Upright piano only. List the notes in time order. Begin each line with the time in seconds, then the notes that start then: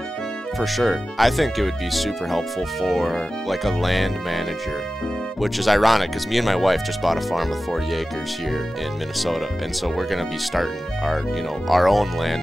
0.17 A3 C#4 D#4 F#4
0.87 G#3 C#4 D#4 F#4
1.22 G#3 C#4 D#4 F#4
1.92 B3 C#4 E4 G#4
2.26 B3 C#4 E4 G#4
2.95 A#3 C#4 D#4 G4
3.29 A#3 C#4 D#4 G4
3.96 G#3 C4 D#4 F#4
4.31 G#3 C4 D#4 F#4
5.01 G#3 B3 C#4 E4
5.36 G#3 A#3 D4 F4
6.06 A#3 C#4 D#4 F#4
6.41 A#3 C#4 D#4 F#4
7.08 G#3 B3 D#4 F#4
7.42 G#3 B3 D#4 F#4
8.10 A#3 C#4 D#4 F#4
8.44 A#3 C#4 D#4 F#4
9.14 G#3 C4 D#4 F#4
9.48 G#3 C4 D#4 F#4
10.19 A#3 C#4 D#4 F#4
10.54 A#3 C#4 D#4 F#4
11.22 G#3 B3 D#4 F#4
11.55 G#3 B3 D#4 F#4
12.24 G#3 A#3 D4 F4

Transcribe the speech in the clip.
for sure, I think it would be super helpful for like a land manager, which is ironic because me and my wife just bought a farm with 40 acres here in Minnesota, and so we're gonna be starting our, you know, our own land